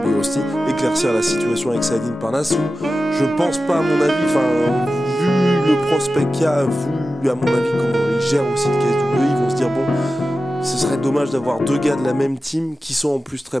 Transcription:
X:1
M:4/4
L:1/16
Q:"Swing 16ths" 1/4=98
K:Ebphr
V:1 name="Tenor saxophone"
D3 E3 =F4 z6 | z2 E4 D2 =F2 E4 G A- | A8- A3 z4 z | B3 B3 A4- A G3 F2- |
F2 F G4 z8 z |]
V:2 name="Grand piano"
z16 | z16 | z16 | z16 |
z8 z2 e2 =f b a2 |]
V:3 name="Grand piano"
[E,A,D=F] [DF] [E,A,DA]4- [E,A,DA] z [E,A,DF]3 [E,A,DE]4- [E,A,DE] | [E,A,D=F] [DF] [E,A,DF]4- [E,A,DF] z [E,A,DE]3 [E,A,DF]3 [D,G,C_F]2- | [D,G,CF] [CF] [D,G,CD]4- [D,G,CD] z [D,G,CF]3 [D,G,CF]4- [D,G,CF] | [D,G,CF] [CF] [D,G,CF]4- [D,G,CF] z [D,G,CG]3 [D,G,CF]4- [D,G,CF] |
[D,G,CE] [CF] [D,G,CF]4 [E,A,D=F]4- [E,A,DF] [E,A,DF]4- [E,A,DF] |]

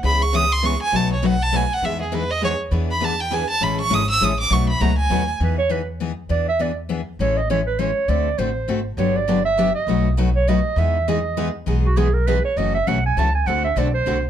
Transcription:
X:1
M:3/4
L:1/16
Q:"Swing" 1/4=201
K:E
V:1 name="Violin"
b2 c'2 d'2 =c'2 ^c'2 g2 | a2 c2 f2 a2 g2 f2 | e2 G2 B2 d2 c2 z2 | z2 b2 a2 =g2 ^g2 a2 |
b2 c'2 d'2 e'2 d'2 =d'2 | c'2 b2 ^a2 g4- g z | z12 | z12 |
z12 | z12 | z12 | z12 |
z12 | z12 | z12 | z12 |]
V:2 name="Clarinet"
z12 | z12 | z12 | z12 |
z12 | z12 | B2 c2 B2 z6 | =d2 e2 d2 z6 |
c2 d2 c2 B2 c4 | =d4 =c6 z2 | c2 =d4 e4 ^d2- | d4 z2 c2 d4 |
e4 d6 z2 | z2 F2 G2 ^A2 B2 c2 | d2 e2 f2 g2 a2 g2 | f2 e2 =d2 =c4- c z |]
V:3 name="Steel-string acoustic guitar"
[C,G,B,EG]2 z2 [C,G,B,EG]2 z2 [C,G,B,EG]2 z2 | [B,,F,A,DFB]2 z2 [B,,F,A,DFB]2 z2 [B,,F,A,DFB]2 z2 | [E,G,B,DG]2 z2 [E,G,B,DG]2 z2 [E,G,B,DG]2 z2 | [E,B,=DGB]2 z2 [E,B,DGB]2 z2 [E,B,DGB]2 z2 |
[E,G,CEA]2 z2 [E,G,CEA]2 z2 [E,G,CEA]2 z2 | [B,,F,A,DFB]2 z2 [B,,F,A,DFB]2 z2 [B,,F,A,DFB]2 z2 | z12 | z12 |
z12 | z12 | [=D,F,B,=D=G]2 z2 [D,F,B,DG]2 z2 [D,F,B,DG]2 z2 | [B,,F,A,DFB]2 z2 [B,,F,A,DFB]2 z2 [B,,F,A,DFB]2 z2 |
[E,G,B,DG]2 z2 [E,G,B,DG]2 z2 [E,G,B,DG]2 z2 | [E,G,B,DG]2 z2 [E,G,B,DG]2 z2 [E,G,B,DG]2 z2 | [F,CEA]2 z2 [F,CEA]2 z2 [F,CEA]2 z2 | [=D,A,=CFA]2 z2 [D,A,CFA]2 z2 [D,A,CFA]2 z2 |]
V:4 name="Steel-string acoustic guitar"
[C,E,B,CG]2 z2 [C,E,B,CG]2 z2 [C,E,B,CG]2 z2 | [B,,F,A,DF]2 z2 [B,,F,A,DF]2 z2 [B,,F,A,DF]2 z2 | [E,B,DG]2 z2 [E,B,DG]2 z2 [E,B,DG]2 z2 | [E,B,=DG]2 z2 [E,B,DG]2 z2 [E,B,DG]2 z2 |
[E,G,CEA]2 z2 [E,G,CEA]2 z2 [E,G,CEA]2 z2 | [B,,F,A,DF]2 z2 [B,,F,A,DF]2 z2 [B,,F,A,DF]2 z2 | [E,B,DG]2 z2 [E,B,DG]2 z2 [E,B,DG]2 z2 | [E,B,=DG]2 z2 [E,B,DG]2 z2 [E,B,DG]2 z2 |
[E,G,CEA]2 z2 [E,G,CEA]2 z2 [E,G,CEA]2 z2 | [=D,A,=CFA]2 z2 [D,A,CFA]2 z2 [D,A,CFA]2 z2 | [=D,F,B,=D=G]2 z2 [D,F,B,DG]2 z2 [D,F,B,DG]2 z2 | [B,,F,A,DF]2 z2 [B,,F,A,DF]2 z2 [B,,F,A,DF]2 z2 |
[E,B,DG]2 z2 [E,B,DG]2 z2 [E,B,DG]2 z2 | [E,B,DG]2 z2 [E,B,DG]2 z2 [E,B,DG]2 z2 | [C,E,A,CF]2 z2 [C,E,A,CF]2 z2 [C,E,A,CF]2 z2 | [=D,A,=CFA]2 z2 [D,A,CFA]2 z2 [D,A,CFA]2 z2 |]
V:5 name="Upright bass" clef=bass
C,,12 | B,,,12 | E,,12 | E,,12 |
A,,,4 G,,,4 A,,,4 | B,,,4 C,,4 z4 | E,,12 | E,,12 |
A,,,12 | =D,,4 A,,,4 G,,,4 | =G,,,12 | B,,,12 |
E,,12 | B,,,12 | F,,,4 B,,,4 C,,4 | =D,,4 B,,,4 =C,,4 |]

